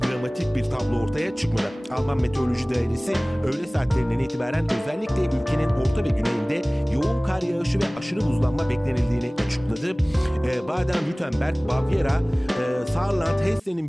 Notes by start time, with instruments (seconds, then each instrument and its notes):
Already playing: tine electric piano C4 D4 A4 B4
0.01 tine electric piano F#4 D5, snare, clap, closed hi-hat
0.41 fingered electric bass G#1, closed hi-hat
0.64 closed hi-hat
0.79 fingered electric bass G1, tine electric piano A3 B3 D4 E4 B4, closed hi-hat
1.18 closed hi-hat
1.42 fingered electric bass A1, closed hi-hat
1.57 snare, clap, closed hi-hat
1.96 fingered electric bass G1, tine electric piano C4 A4, closed hi-hat
2.19 kick, closed hi-hat
2.35 fingered electric bass F#1, tine electric piano B3 G4, closed hi-hat
2.74 fingered electric bass E1, tine electric piano A3 B3 E4, closed hi-hat
3.07 tine electric piano D5
3.13 fingered electric bass F1, tine electric piano G3 A3 D#4 C5, snare, clap, closed hi-hat
3.52 closed hi-hat
3.75 fingered electric bass B1, kick, closed hi-hat
3.90 fingered electric bass A#1, tine electric piano D4 A#4, kick, closed hi-hat
4.30 closed hi-hat
4.54 fingered electric bass A1, closed hi-hat
4.68 tine electric piano A4 E5, snare, clap, closed hi-hat
5.06 fingered electric bass C2, tine electric piano A3 C4 D4 D5, closed hi-hat
5.10 tine electric piano F4
5.31 closed hi-hat
5.46 fingered electric bass A#1, tine electric piano F4 D5, closed hi-hat
5.69 kick
5.85 fingered electric bass F1, kick, closed hi-hat
6.10 kick
6.23 tine electric piano D4 A#4, snare, clap, closed hi-hat
6.63 fingered electric bass C#2, closed hi-hat
6.87 closed hi-hat
7.01 fingered electric bass C2, tine electric piano E4 C5, closed hi-hat
7.41 tine electric piano B2 E3 D4, closed hi-hat
7.64 fingered electric bass B1, closed hi-hat
7.81 snare, clap, closed hi-hat
8.19 fingered electric bass A1, tine electric piano D4 B4, closed hi-hat
8.42 kick, closed hi-hat
8.58 fingered electric bass G1, tine electric piano D4 B4, closed hi-hat
8.97 fingered electric bass B1, kick, closed hi-hat
9.21 closed hi-hat
9.38 fingered electric bass B1, snare, clap, closed hi-hat
9.76 closed hi-hat
9.99 fingered electric bass D#2, kick, closed hi-hat
10.14 fingered electric bass D2, tine electric piano F#3 C4 E4 F#4 C5, kick, closed hi-hat
10.53 closed hi-hat
10.77 fingered electric bass C2, closed hi-hat
10.93 snare, clap, closed hi-hat
11.32 fingered electric bass D2, tine electric piano D4 B4, closed hi-hat
11.55 closed hi-hat
11.65 tine electric piano G#4
11.70 fingered electric bass C2, tine electric piano C4 A4, closed hi-hat
11.93 kick
12.09 fingered electric bass A1, kick, closed hi-hat
12.33 kick
12.49 tine electric piano F#4 D5, snare, clap, closed hi-hat
12.87 fingered electric bass G#1, closed hi-hat
13.11 closed hi-hat
13.26 fingered electric bass G1, tine electric piano A3 B3 E4 G4 D5, closed hi-hat